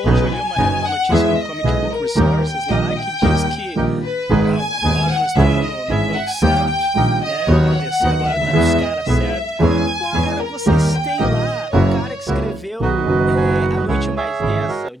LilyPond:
<<
  \new Staff \with { instrumentName = "Violin section" } { \time 4/4 \key dis \phrygian \tempo 4 = 113 b'8 gis''4 fis''8 e''8 dis''4 ais'8~ | ais'8 g''8 dis''8 g''4. r8 b'8~ | b'8 gis''4 fis''8 e''8 dis''8 e''8 fis''16 gis''16 | g''8 g''4 dis''8 cis''8 fis''4 e''8~ |
e''8 dis''8 e''4 gis''4. ais'8~ | ais'8 g''8 dis''4 cis''4. r8 | \key b \major r1 | }
  \new Staff \with { instrumentName = "Bandoneon" } { \time 4/4 \key dis \phrygian << { r1 | r1 | r1 | r1 |
r1 | r1 | \key b \major dis''4 gis''8 fis''16 dis''16 fis''8 e''4 dis''8 | } \\ { r1 | r1 | r1 | r1 |
r1 | r1 | <fis' b'>2 cis''8 <gis' cis''>4 <fis' ais'>8 | } >> }
  \new Staff \with { instrumentName = "Bandoneon" } { \time 4/4 \key dis \phrygian <b cis' dis'>8 r8 <b cis' dis'>8 r8 <b e' gis'>8 r8 <b e' gis'>8 r8 | <ais dis' g'>8 r8 <ais dis' g'>8 r8 <ais dis' g'>8 r8 <ais dis' g'>8 r8 | <b dis' gis'>8 r8 <b dis' gis'>8 r8 <cis' e' gis'>8 r8 <cis' e' gis'>8 r8 | <ais dis' g'>8 r8 <ais dis' g'>8 r8 <b dis' fis'>8 r8 <b dis' fis'>8 r8 |
<b e' gis'>8 r8 <b e' gis'>8 r8 <cis' e' gis'>8 r8 <cis' e' gis'>8 r8 | <ais dis' g'>8 r8 <ais dis' g'>8 r8 <ais e' fis'>8 r8 <ais e' fis'>8 r8 | \key b \major <b dis' fis'>8 <b dis' fis'>4. <gis cis' e'>8 r8 <gis cis' e'>8 r8 | }
  \new Staff \with { instrumentName = "Grand piano" } { \clef bass \time 4/4 \key dis \phrygian <b,, b, cis fis b dis'>8 r8 <fis,, fis, cis fis b dis'>8 r8 <e, e gis b gis'>8 r8 <b,, b, e gis b gis'>8 r8 | <dis, dis g ais g'>8 r8 <ais,, ais, dis g ais g'>8 r8 <dis, dis g ais g'>8 r8 <ais,, ais, dis g ais g'>8 r8 | <gis,, gis, dis gis b gis'>8 r8 <dis,, dis, dis gis b gis'>8 r8 <cis, cis e gis cis' gis'>8 r8 <gis,, gis, e gis cis' gis'>8 r8 | <dis, dis g ais g'>8 r8 <ais,, ais, dis g ais g'>8 r8 <dis, dis fis b fis'>8 r8 <dis, dis fis b fis'>8 r32 cis,32 d,32 dis,32 |
<e, e gis b gis'>8 r8 <b,, b, e gis b gis'>8 r8 <e, e gis cis' gis'>8 r8 <e, e gis cis' gis'>8 r8 | <dis, dis g ais g'>8 r8 <ais,, ais, dis g ais g'>8 r8 <fis, cis fis ais e'>8 r8 <cis, cis fis ais e'>8 r8 | \key b \major <b,, b, dis fis b fis'>8 <fis,, fis, dis fis b fis'>4. <cis, cis e gis e'>8 r8 <gis,, gis, cis e gis e'>8 r8 | }
  \new Staff \with { instrumentName = "Double bass" } { \clef bass \time 4/4 \key dis \phrygian b,,8 r8 fis,,8 r8 e,8 r8 b,,8 r8 | dis,8 r8 ais,,8 r8 dis,8 r8 ais,,8 r8 | gis,,8 r8 dis,8 r8 cis,8 r8 gis,,8 r8 | dis,8 r8 ais,,8 r8 dis,8 r8 dis,8 d,8 |
e,8 r8 b,,8 r8 e,8 r8 e,8 r8 | dis,8 r8 ais,,8 r8 fis,,8 r8 cis,8 r8 | \key b \major b,,8 fis,,4. cis,8 r8 gis,,8 r8 | }
>>